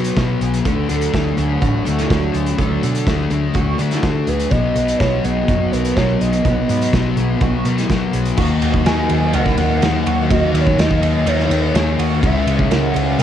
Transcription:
Already playing: B2 F#3 B3 D#4 F#4 B4
0.04 closed hi-hat
0.16 B2 F#3 B3, kick, snare, closed hi-hat
0.41 B1 G#4, closed hi-hat
0.53 closed hi-hat
0.65 D2 D3 F#3 A3 D4 F#4 A4, kick, closed hi-hat
0.89 D2 A3 D4 A4, closed hi-hat
1.01 closed hi-hat
1.13 D2 D3 A3 D4, kick, snare, closed hi-hat
1.37 D2 A3 D4 G#4, closed hi-hat
1.61 A1 F#4, kick, closed hi-hat
1.85 D2 A3 D4 A4, closed hi-hat
1.99 snare, closed hi-hat
2.10 D2 D3 A3 D4, kick, snare, closed hi-hat
2.34 D2 G#4, closed hi-hat
2.46 closed hi-hat
2.58 D2 D3 A3 D4 A4, kick, closed hi-hat
2.83 B2 A3 D4 A4, closed hi-hat
2.95 closed hi-hat
3.07 D2 D3 A3 D4, kick, snare, closed hi-hat
3.30 D2 A3 D4 G#4, closed hi-hat
3.54 D2 F#4, kick, closed hi-hat
3.78 D3 A3 D4 A4, closed hi-hat
3.91 snare, closed hi-hat
4.03 D3 A3 D4 A4, kick, snare, closed hi-hat
4.27 D2 G#4 B4, closed hi-hat
4.40 closed hi-hat
4.50 B1 B2 F#3 B3 D#4 F#4 B4 D#5, kick, closed hi-hat
4.75 B1 F#3 B3 B4, closed hi-hat
4.88 closed hi-hat
4.98 B1 B2 F#3 C#5, kick, snare, closed hi-hat
5.03 B3
5.24 B1 F#3 B3 G#4 D#5, closed hi-hat
5.48 F#1 F#4, kick, closed hi-hat
5.72 B1 F#3 B3 A#4 B4, closed hi-hat
5.84 closed hi-hat
5.95 B1 B2 F#3 B3 C#5, kick, snare, closed hi-hat
6.20 B1 G#4 D#5, closed hi-hat
6.33 closed hi-hat
6.45 B1 B2 F#3 B3 B4, kick, closed hi-hat
6.69 G#2 F#3 B3 B4, closed hi-hat
6.81 closed hi-hat
6.93 B1 B2 F#3 B3, kick, snare, closed hi-hat
7.17 B1 F#3 B3 G#4, closed hi-hat
7.41 B1 F#4, kick, closed hi-hat
7.65 B2 F#3 B3 A#4, closed hi-hat
7.78 snare, closed hi-hat
7.89 B2 F#3 B3, kick, snare, closed hi-hat
8.13 B1 G#4, closed hi-hat
8.25 closed hi-hat
8.37 D#2 D#3 F#3 A#3 D#4 F#4, kick, crash
8.62 D#2, ride
8.74 kick
8.86 D#2 D#3 A#3 D#4 A#4 G#5, snare, ride
9.10 D#2 G#4, ride
9.33 C#2 D#3 A#3 D#4 A#4 F#5, ride
9.46 kick, snare
9.57 D#2 A#3 D#4 F#5, ride
9.82 D#2 D#3 A#3 D#4 G#4, snare, ride
10.06 D#2 F#4, ride
10.30 D#2 D#3 A#3 D#4 F#4 D#5, kick, ride
10.54 D#2 C#5, ride
10.67 kick
10.78 D#2 D#3 A#3 D#4 A#4 D#5, snare, ride
10.91 kick
11.02 D#2 G#4, ride
11.26 D#2 D#3 A#3 D#4 A#4 C#5, ride
11.40 snare
11.50 D#2 A#3 D#4, ride
11.74 D#2 D#3 A#3 D#4 G#4, snare, ride
11.98 D#2 F#4, ride
12.23 C#2 C#3 G#3 C#4 E4 G#4 E5, kick, ride
12.47 C#2, ride
12.59 kick
12.71 C#2 C#3 G#3 C#4 A#4 F#5, snare, ride
12.94 C#2 G#4, ride
13.18 B1 C#3 A#4

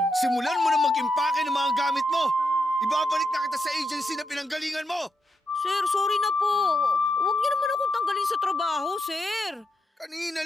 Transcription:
Already playing: G5
0.11 F#5
0.47 B5
0.55 A5
0.99 B5
1.47 B5
1.95 C6
5.47 D6

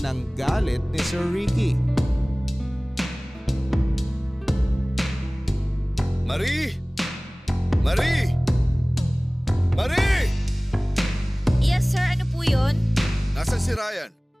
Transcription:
Already playing: F1
0.48 F1, kick, closed hi-hat
0.98 snare, closed hi-hat
1.47 B1, closed hi-hat
1.97 C2, kick, closed hi-hat
2.48 closed hi-hat
2.97 snare, closed hi-hat
3.48 C2, closed hi-hat
3.73 kick
3.98 closed hi-hat
4.48 C2, kick, closed hi-hat
4.98 snare, closed hi-hat
5.48 G1, closed hi-hat
5.98 F1, closed hi-hat
6.47 closed hi-hat
6.98 snare, closed hi-hat
7.48 F1, closed hi-hat
7.73 kick
7.97 E1, closed hi-hat
8.47 E1, kick, closed hi-hat
8.97 closed hi-hat, high tom
9.47 F1, closed hi-hat, mid tom
9.72 floor tom
9.98 G1, kick, crash, ride
10.48 ride
10.73 G1
10.96 snare, ride
11.47 B1, kick, ride
11.97 ride
12.47 A1, kick, ride
12.96 G1, snare, ride
13.47 F1, ride

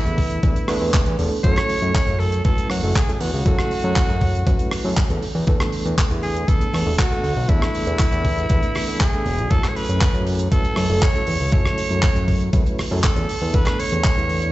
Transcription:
Already playing: E3 A3 B3 D4 E4 A4
0.06 E2, closed hi-hat
0.18 kick, open hi-hat
0.31 closed hi-hat
0.43 E2 E3 A3 B3 D4 B4, kick, closed hi-hat
0.56 closed hi-hat
0.68 E3 A3 B3 D4 B4, cross-stick, open hi-hat
0.81 E2
0.94 E1, kick, clap
1.06 E2, closed hi-hat
1.19 E1 E3 A3 B3 D4 A4, open hi-hat
1.43 F#2 F#3 A3 C#4 E4 A4 C#5, kick, closed hi-hat
1.57 cross-stick, clap
1.69 open hi-hat
1.82 F#2, closed hi-hat
1.94 kick, clap, closed hi-hat
2.07 F#2, closed hi-hat
2.20 A4, open hi-hat
2.32 closed hi-hat
2.45 F#3 A3 C#4 E4 A4 B4, kick, closed hi-hat
2.58 closed hi-hat
2.70 F#2 F#4, cross-stick, open hi-hat
2.83 F#1 F#3 A3 C#4 E4 A4
2.95 G#4, kick, clap, closed hi-hat
3.08 F#3 A3 C#4 E4 A4, closed hi-hat
3.14 G#4
3.21 E2 F#4, open hi-hat
3.34 C#2
3.45 F#2 F#3 A3 C#4 E4 A4, kick, closed hi-hat
3.59 cross-stick
3.71 open hi-hat
3.84 F#2
3.96 kick, clap, closed hi-hat
4.09 F#2, closed hi-hat
4.21 kick, open hi-hat
4.35 closed hi-hat
4.47 F#2 F#3 A3 C#4 E4 B4, kick, closed hi-hat
4.59 closed hi-hat
4.71 cross-stick, open hi-hat
4.84 F#2 F#3 A3 C#4 E4 A4
4.97 kick, clap, closed hi-hat
5.10 E2 F#3 A3 C#4 E4 A4, closed hi-hat
5.22 E2, open hi-hat
5.35 E2
5.47 E2 E3 A3 B3 D4 A4, kick, closed hi-hat
5.60 cross-stick, clap
5.72 open hi-hat
5.85 E2, closed hi-hat
5.98 kick, clap, closed hi-hat
6.10 E2, closed hi-hat
6.23 G#4, open hi-hat
6.36 closed hi-hat
6.48 E3 A3 B3 D4 A4 B4, kick, closed hi-hat
6.61 closed hi-hat
6.73 E2, cross-stick, open hi-hat
6.86 E1 E3 A3 B3 D4 A4
6.98 F#4, kick, clap, closed hi-hat
7.11 E3 A3 B3 D4 A4, closed hi-hat
7.24 D2, open hi-hat
7.37 B1
7.48 E2 E3 A3 B3 D4 E4 A4, kick, closed hi-hat
7.62 cross-stick
7.75 open hi-hat
7.87 E2, closed hi-hat
7.99 kick, clap, closed hi-hat
8.12 E2, closed hi-hat
8.25 kick, open hi-hat
8.38 closed hi-hat
8.49 E2 E3 A3 B3 D4 B4, kick, closed hi-hat
8.63 closed hi-hat
8.75 cross-stick, open hi-hat
8.87 E3 A3 B3 D4 A4
9.00 G#4, kick, clap, closed hi-hat
9.13 E3 A3 B3 D4 A4, closed hi-hat
9.26 E1, open hi-hat
9.38 B1, closed hi-hat
9.50 F#2 F#3 A3 C#4 E4 A4, kick, closed hi-hat
9.63 cross-stick, clap
9.69 C#5
9.76 B4, open hi-hat
9.89 F#2, closed hi-hat
10.01 kick, clap, closed hi-hat
10.14 F#2, closed hi-hat
10.27 open hi-hat
10.39 closed hi-hat
10.51 F#3 A3 C#4 E4 A4 B4, kick, closed hi-hat
10.64 closed hi-hat
10.76 F#2, cross-stick, open hi-hat
10.89 F#1 F#3 A3 C#4 E4 A4
11.02 C#5, kick, clap
11.14 F#3 A3 C#4 E4 A4, closed hi-hat
11.27 E2, open hi-hat
11.40 C#2
11.51 F#2 F#3 A3 C#4 E4 A4 C#5, kick, closed hi-hat
11.65 cross-stick
11.78 open hi-hat
11.90 F#2, closed hi-hat
12.03 kick, clap, closed hi-hat
12.16 F#2, closed hi-hat
12.28 kick, open hi-hat
12.41 closed hi-hat
12.53 F#2 F#3 A3 C#4 E4 B4, kick, closed hi-hat
12.66 closed hi-hat
12.79 cross-stick, open hi-hat
12.91 F#2 F#3 A3 C#4 E4 A4
13.04 A4, kick, clap
13.16 E2 F#3 A3 C#4 E4 A4, closed hi-hat
13.29 E2, open hi-hat
13.42 E2
13.53 E2 E3 A3 B3 D4 A4 B4, kick, closed hi-hat
13.66 cross-stick, clap
13.80 C#5, open hi-hat
13.92 E2, closed hi-hat
14.04 kick, clap, closed hi-hat
14.17 E2, closed hi-hat
14.29 open hi-hat
14.42 closed hi-hat

